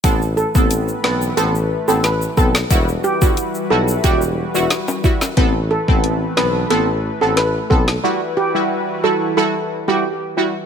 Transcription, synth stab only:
\new Staff \with { instrumentName = "Synth stab" } { \time 4/4 \key a \dorian \tempo 4 = 90 <b c' a'>16 r8 <b c' a'>8. <b c' a'>8 <b c' a'>16 r8 <b c' a'>16 r8 <b c' a'>16 r16 | <g e' fis'>16 r8 <g e' fis'>8. <g e' fis'>8 <g e' fis'>16 r8 <g e' fis'>16 r8 <g e' fis'>16 r16 | <b c' a'>16 r8 <b c' a'>8. <b c' a'>8 <b c' a'>16 r8 <b c' a'>16 r8 <b c' a'>16 r16 | <g e' fis'>16 r8 <g e' fis'>8. <g e' fis'>8 <g e' fis'>16 r8 <g e' fis'>16 r8 <g e' fis'>16 r16 | }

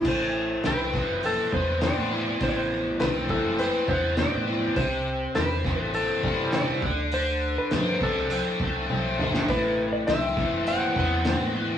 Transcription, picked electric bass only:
\new Staff \with { instrumentName = "Picked electric bass" } { \clef bass \time 4/4 \key a \dorian \tempo 4 = 102 a,,4 c,8. fis,,8 r16 e,8. a,8. | a,,4 c,8. fis,,8 r16 e,8. a,8. | c,4 e,8. a,,8 r16 g,8. c16 d,8~ | d,4 g,8. c,8 r16 c,8 b,,8 a,,8 |
a,,4 c,8. fis,,8 r16 e,8. a,8. | }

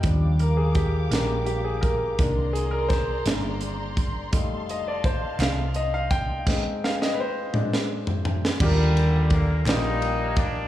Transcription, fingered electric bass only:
\new Staff \with { instrumentName = "Fingered electric bass" } { \clef bass \time 6/8 \key ees \major \tempo 4. = 56 ees,4. bes,,4. | c,4. g,,4. | f,,4. c,4. | r2. |
ees,4. bes,,4. | }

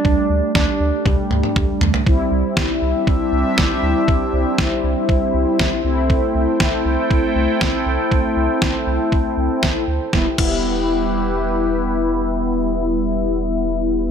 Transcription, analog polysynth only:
\new Staff \with { instrumentName = "Analog polysynth" } { \time 4/4 \key e \minor \tempo 4 = 119 <g a d'>1 | <g c' e'>1~ | <g c' e'>2.~ <g c' e'>8 <a c' e'>8~ | <a c' e'>1~ |
<a c' e'>2.~ <a c' e'>8 r8 | <g b e'>8 <g b e'>2.~ <g b e'>8~ | <g b e'>1 | }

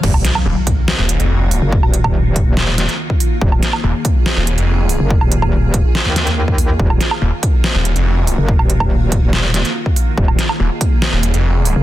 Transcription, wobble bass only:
\new Staff \with { instrumentName = "Wobble bass" } { \clef bass \time 4/4 \key ees \minor \tempo 4 = 142 ees,,8 r2. r16 ges,,16~ | ges,,16 ees,,4. ees,,4 r4 r16 | ees,,8 r2. r16 ges,,16~ | ges,,16 ees,,4. r8 ees,4.~ ees,16 |
ees,,8 r2. r16 ges,,16~ | ges,,16 ees,,4. ees,,4 r4 r16 | ees,,8 r2. r16 ges,,16 | }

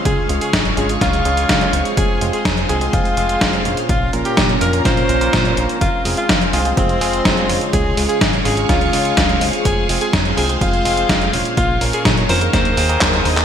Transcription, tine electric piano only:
\new Staff \with { instrumentName = "Tine electric piano" } { \time 4/4 \key f \minor \tempo 4 = 125 <des aes des' f' des''>8 <des aes des' f' aes'>8 r8 <des aes des' f' aes'>16 <des aes des' f' aes'>8. <des aes des' f' aes'>4 <aes c' f' c''>8~ | <aes c' f' c''>8 <aes c' f' aes'>8 r8 <aes c' f' aes'>16 <aes c' f' aes'>8. <aes c' f' aes'>4 <bes, bes des' f' des''>8~ | <bes, bes des' f' des''>8 <bes, bes des' f' bes'>8 r8 <bes, bes des' f' bes'>16 <bes, bes des' f' bes'>8. <bes, bes des' f' bes'>16 <bes, bes des' f' bes'>8. <bes des' f' c''>8 | r8 <aes c' f' aes'>8 r8 <aes c' f' aes'>16 <aes c' f' aes'>8. <aes c' f' aes'>4 <des aes des' f' des''>8~ |
<des aes des' f' des''>8 <des aes des' f' aes'>8 r8 <des aes des' f' aes'>16 <des aes des' f' aes'>8. <des aes des' f' aes'>4 <aes c' f' c''>8~ | <aes c' f' c''>8 <aes c' f' aes'>8 r8 <aes c' f' aes'>16 <aes c' f' aes'>8. <aes c' f' aes'>4 <bes, bes des' f' des''>8~ | <bes, bes des' f' des''>8 <bes, bes des' f' bes'>8 r8 <ees bes des' f' bes'>16 <ees bes ees' aes' bes'>8. <ees bes ees' aes' bes'>16 <ees bes ees' aes' bes'>8. <bes ees' aes' c''>8 | }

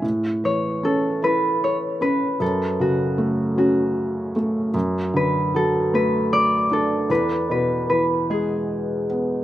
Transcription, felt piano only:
\new Staff \with { instrumentName = "Felt piano" } { \clef bass \time 6/8 \key a \major \tempo 4. = 51 a,8 e8 cis'8 e'4 cis'8 | fis,8 cis8 a8 cis'4 a8 | fis,8 d8 fis8 a4 d'8 | e,8 b,8 e8 gis4 b8 | }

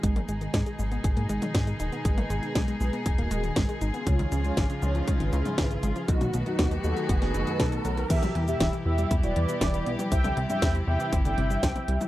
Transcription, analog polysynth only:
\new Staff \with { instrumentName = "Analog polysynth" } { \time 4/4 \key aes \dorian \tempo 4 = 119 <ces' aes'>8 r16 aes'8 r16 <ces' aes'>8 r16 ges'4. r16 | <aes' ces''>8 r16 <aes' ces''>8 r16 <aes' ces''>8 r16 <ges' bes'>4. r16 | <f' des''>8 r16 <f' des''>8 r16 <f' des''>8 r16 <aes' ces''>4. r16 | <dis' fis'>8 r16 <dis' fis'>8 r16 <fis' a'>8 r16 <dis' b'>4. r16 |
\key e \minor <g' e''>8 r16 <g' e''>8 r16 <g' e''>8 r16 <b' d''>4. r16 | <e'' g''>8 r16 <e'' g''>8 r16 <e'' g''>8 r16 <e'' g''>4. r16 | }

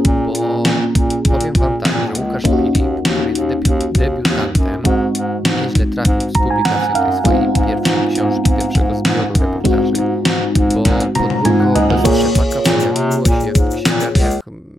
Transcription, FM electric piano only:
\new Staff \with { instrumentName = "FM electric piano" } { \time 4/4 \key bes \minor \tempo 4 = 100 << { r1 | r1 | r2 r8 bes''16 aes''16 ges''8 f''8 | r1 |
r2 r8 bes''8 aes''16 ges''16 ees''8 | r1 | } \\ { <bes des' f' aes'>2.~ <bes des' f' aes'>8 r8 | <bes des' ees' f' ges'>1 | <aes c' ees' ges'>1 | <aes ces' c' ees' f'>1 |
<aes c' ees' ges'>2. <aes c' ees' f'>4 | <bes f' aes' des''>1 | } >> }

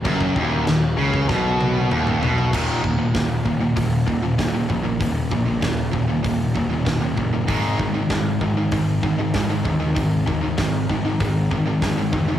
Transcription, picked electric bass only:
\new Staff \with { instrumentName = "Picked electric bass" } { \clef bass \time 4/4 \key ees \minor \tempo 4 = 97 ges,,8 ees,,8 ees,,8 des,8 ces,4 ees,,8 ces,8 | ees,,8 ees,,8 ees,,8 ees,,8 ees,,8 ees,,8 ees,,8 bes,,8 | ees,,8 bes,,8 ees,,8 ees,,8 ees,,8 ees,,8 ees,,8 ges,,8 | aes,,8 aes,,8 aes,,8 aes,,8 aes,,8 aes,,8 aes,,8 ees,8 |
aes,,8 ees,8 aes,,8 aes,,8 aes,,8 aes,,8 aes,,8 f,,8 | }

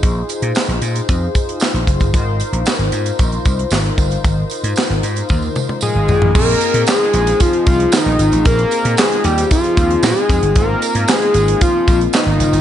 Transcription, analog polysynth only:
\new Staff \with { instrumentName = "Analog polysynth" } { \time 4/4 \key aes \lydian \tempo 4 = 114 << { r1 | r1 | r2. <bes' ees''>16 <c'' f''>16 <d'' g''>16 <ees'' aes''>16~ | <ees'' aes''>16 r2. r8. |
r1 | r1 | } \\ { <ees' f' aes' c''>1 | <ees' f' bes' c''>1~ | <ees' f' bes' c''>1 | <c' ees' f' aes'>1~ |
<c' ees' f' aes'>1 | <bes c' ees' f'>1 | } >> }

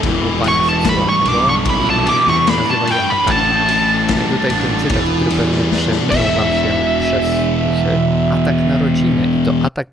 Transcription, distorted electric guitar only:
\new Staff \with { instrumentName = "Distorted electric guitar" } { \clef bass \time 4/4 \key e \minor \tempo 4 = 74 e4 g8 d'8 e'8 g8 d'8 b'8 | a,4 g8 d'8 e8 g8 d'8 <e, b, e>8~ | <e, b, e>1 | }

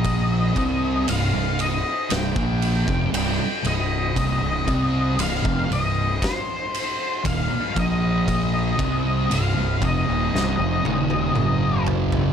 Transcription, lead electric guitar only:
\new Staff \with { instrumentName = "Lead electric guitar" } { \time 4/4 \key c \minor \tempo 4 = 58 ees''4 f''8 ees''8 g''4 g''8 ees''8~ | ees''4 f''8 ees''8 c''4 f''8 ees''8~ | ees''4 f''8 ees''2 r8 | }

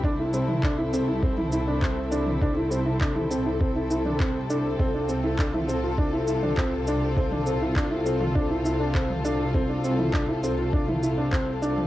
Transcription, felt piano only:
\new Staff \with { instrumentName = "Felt piano" } { \time 4/4 \key f \lydian \tempo 4 = 101 d'16 e'16 c'16 e'16 d'16 e'16 c'16 e'16 c'16 e'16 e'16 d'16 c'8 d'8 | d'16 e'16 c'16 e'16 d'16 e'16 c'16 e'16 c'16 e'16 e'16 d'16 c'8 d'8 | c'16 d'16 c'16 e'16 d'16 e'16 c'16 f'16 d'16 e'16 e'16 d'16 c'8 d'8 | c'16 d'16 c'16 e'16 d'16 e'16 c'16 f'16 d'16 e'16 e'16 d'16 c'8 d'8 |
c'16 d'16 c'16 e'16 d'16 e'16 c'16 f'16 d'16 e'16 e'16 d'16 c'8 d'8 | }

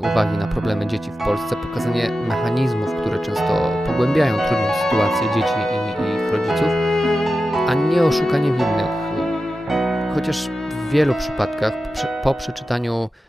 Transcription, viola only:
\new Staff \with { instrumentName = "Viola" } { \time 3/4 \key e \major \tempo 4 = 56 r4 e'8 fis'8 gis'4 | a'8 cis''4. b'8 a'8 | gis'4 fis'4 e'4 | dis'2~ dis'8 r8 | }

